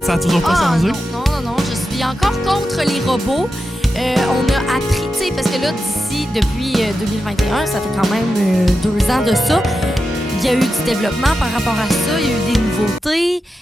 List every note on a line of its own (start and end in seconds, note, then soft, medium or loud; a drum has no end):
0.00 2.18 A#3 medium
0.00 2.19 C#4 medium
0.00 2.19 F#4 medium
0.00 2.23 A#4 medium
0.15 0.26 F#1 medium
0.29 muted fretless electric bass stroke soft
0.29 snare medium
0.29 closed hi-hat medium
0.47 0.58 F#2 medium
0.61 closed hi-hat medium
0.79 0.90 F#1 medium
0.94 1.18 A#1 medium
0.94 closed hi-hat medium
1.26 1.50 F#1 medium
1.26 kick medium
1.26 closed hi-hat medium
1.58 1.83 G#1 medium
1.58 snare loud
1.58 closed hi-hat medium
1.90 2.15 C#2 medium
1.90 closed hi-hat medium
2.22 2.60 F#1 loud
2.22 4.12 A#3 medium
2.22 4.12 C#4 medium
2.22 4.13 F#4 medium
2.22 4.13 A#4 medium
2.22 kick loud
2.22 closed hi-hat medium
2.55 closed hi-hat medium
2.73 2.84 F#1 medium
2.87 snare loud
2.87 closed hi-hat medium
3.05 3.16 F#2 medium
3.19 closed hi-hat medium
3.37 3.48 C#2 medium
3.52 3.76 A#1 medium
3.52 closed hi-hat medium
3.84 4.08 A#1 medium
3.84 kick medium
3.84 closed hi-hat medium
4.16 4.41 F#1 medium
4.16 4.46 A#3 medium
4.16 4.47 C#4 soft
4.16 4.49 F#4 medium
4.16 4.49 A#4 medium
4.16 snare loud
4.16 closed hi-hat medium
4.48 5.10 A#1 medium
4.48 7.02 A#3 medium
4.48 7.03 C#4 medium
4.48 7.03 F4 medium
4.48 7.03 G#4 medium
4.48 kick loud
4.48 closed hi-hat medium
4.81 closed hi-hat medium
5.13 closed hi-hat medium
5.31 5.42 A#1 medium
5.46 snare medium
5.46 closed hi-hat medium
5.63 5.74 A#2 medium
5.77 closed hi-hat medium
5.96 6.06 G#2 medium
6.10 6.34 A#1 medium
6.10 closed hi-hat medium
6.42 6.66 C#2 medium
6.42 kick medium
6.42 closed hi-hat medium
6.74 6.99 G#1 medium
6.74 snare loud
6.74 closed hi-hat medium
6.92 closed hi-hat soft
7.06 7.31 G#1 medium
7.06 closed hi-hat medium
7.38 7.77 C#2 loud
7.38 9.93 G#3 medium
7.38 9.93 C#4 medium
7.38 9.93 F#4 medium
7.38 8.98 G#4 medium
7.38 kick loud
7.38 closed hi-hat medium
7.71 closed hi-hat medium
7.89 8.00 C#2 medium
8.03 muted fretless electric bass stroke soft
8.03 snare loud
8.03 closed hi-hat medium
8.21 8.32 C#3 medium
8.35 closed hi-hat medium
8.54 8.65 G#2 medium
8.54 closed hi-hat soft
8.68 8.92 D#2 medium
8.68 kick medium
8.68 closed hi-hat medium
9.00 9.24 C#2 medium
9.00 9.18 G#4 soft
9.00 9.17 C#5 medium
9.00 kick medium
9.00 closed hi-hat medium
9.18 9.32 A#4 medium
9.18 9.32 D#5 medium
9.32 9.57 C#2 medium
9.32 9.50 B4 medium
9.32 9.50 F5 medium
9.32 high tom soft
9.50 9.81 C#5 medium
9.50 9.81 F#5 medium
9.50 mid tom medium
9.64 9.89 A#1 medium
9.64 mid tom medium
9.82 10.14 G#4 soft
9.82 10.13 C#5 medium
9.82 floor tom medium
9.96 10.35 D#2 medium
9.96 11.86 A#3 medium
9.96 11.87 D#4 medium
9.96 11.87 F4 medium
9.96 12.53 A#4 medium
9.96 11.88 A#4 medium
9.96 12.52 D#5 medium
9.96 12.53 F5 medium
9.96 12.52 D#6 medium
9.96 kick loud
9.96 crash medium
10.15 closed hi-hat medium
10.29 closed hi-hat medium
10.29 tambourine soft
10.47 10.58 D#2 medium
10.47 closed hi-hat soft
10.61 muted fretless electric bass stroke soft
10.61 snare loud
10.61 tambourine medium
10.79 10.90 D#3 medium
10.79 closed hi-hat soft
10.94 closed hi-hat medium
10.94 tambourine soft
11.11 11.22 D#2 medium
11.11 closed hi-hat soft
11.26 11.50 F2 medium
11.26 kick medium
11.26 closed hi-hat medium
11.26 tambourine soft
11.44 closed hi-hat medium
11.58 11.82 C#2 medium
11.58 closed hi-hat medium
11.76 closed hi-hat soft
11.90 12.15 D#2 medium
11.90 12.55 A#3 medium
11.90 12.55 D#4 soft
11.90 12.55 F4 medium
11.90 12.55 C#5 medium
11.90 snare loud
11.90 tambourine medium
12.08 closed hi-hat soft
12.23 12.47 F#1 medium
12.23 open hi-hat medium
12.23 tambourine soft
12.40 closed hi-hat soft
12.54 12.93 B1 loud
12.54 12.98 B3 medium
12.54 12.98 D4 medium
12.54 12.98 F#4 medium
12.54 12.98 B4 medium
12.54 12.98 D5 medium
12.54 12.98 F#5 medium
12.54 12.98 D6 medium
12.54 kick loud
12.54 closed hi-hat medium
12.73 closed hi-hat medium
12.87 closed hi-hat medium
12.87 tambourine soft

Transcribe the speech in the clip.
Ça a toujours pas Ah, changé? non, non, non, non, je suis encore contre les robots. Euh, on a appris, tu sais, parce que là, d'ici, depuis euh, 2021, ça fait quand même euh, deux ans de ça. Il y a eu du développement par rapport à ça, il y a eu des nouveautés.